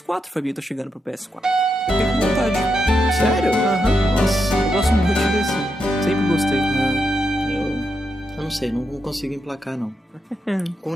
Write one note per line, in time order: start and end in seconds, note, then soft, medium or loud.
1.43 1.91 F#5 medium
1.88 2.66 G1 medium
1.88 2.08 D3 medium
1.88 2.08 F#3 medium
1.88 2.08 B3 medium
1.88 2.09 D4 medium
1.88 2.09 G4 medium
1.88 2.23 E5 medium
2.21 2.31 D3 medium
2.21 2.32 F#3 loud
2.21 2.32 B3 medium
2.21 2.32 D4 medium
2.21 2.32 G4 medium
2.21 2.56 D5 medium
2.54 2.64 D3 medium
2.54 2.64 F#3 medium
2.54 2.65 B3 medium
2.54 2.65 D4 medium
2.54 2.65 G4 medium
2.54 2.76 F#5 medium
2.74 2.90 G5 medium
2.86 3.64 D2 medium
2.86 3.06 D3 medium
2.86 3.06 A3 medium
2.86 3.07 C4 medium
2.86 3.07 F#4 medium
2.86 3.07 A4 medium
2.86 3.10 A5 medium
3.08 3.39 F#5 medium
3.19 3.29 D3 medium
3.19 3.30 A3 medium
3.19 3.30 C4 medium
3.19 3.30 F#4 loud
3.19 3.30 A4 medium
3.40 3.88 F#5 medium
3.52 3.62 D3 medium
3.52 3.63 A3 medium
3.52 3.63 C4 loud
3.52 3.63 F#4 medium
3.52 3.63 A4 medium
3.84 4.62 G1 medium
3.84 4.05 D3 medium
3.84 4.05 F#3 medium
3.84 4.05 B3 medium
3.84 4.05 D4 medium
3.84 4.05 G4 medium
3.84 4.21 E5 medium
4.16 4.27 D3 medium
4.16 4.28 F#3 medium
4.16 4.28 B3 medium
4.16 4.28 D4 loud
4.16 4.28 G4 loud
4.16 4.53 D5 medium
4.50 4.60 D3 medium
4.50 4.61 F#3 medium
4.50 4.61 B3 medium
4.50 4.61 D4 medium
4.50 4.61 G4 medium
4.50 4.74 F#5 medium
4.72 4.84 E5 medium
4.82 5.60 D2 medium
4.82 5.02 D3 medium
4.82 5.03 F#3 medium
4.82 5.03 B3 medium
4.82 5.03 D4 medium
4.82 5.03 G4 medium
4.82 4.93 F#5 medium
5.04 5.64 G5 medium
5.15 5.26 D3 medium
5.15 5.26 F#3 medium
5.15 5.26 B3 medium
5.15 5.26 D4 loud
5.15 5.26 G4 loud
5.47 5.58 D3 medium
5.47 5.58 F#3 medium
5.47 5.59 B3 medium
5.47 5.59 D4 medium
5.47 5.59 G4 medium
5.80 9.21 G1 medium
5.80 9.30 G2 medium
5.80 9.31 D3 medium
5.80 9.32 B3 medium
5.80 9.33 D4 medium
5.80 9.34 G4 medium
5.80 8.52 G5 medium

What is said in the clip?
4, Fabinho, tá chegando pro PS4. Eu fiquei com Hum. vontade. Sério? Aham. Nossa. Eu gosto muito de The Sims. Sempre gostei. É, eu. Eu não sei, não, não consigo emplacar, não. Com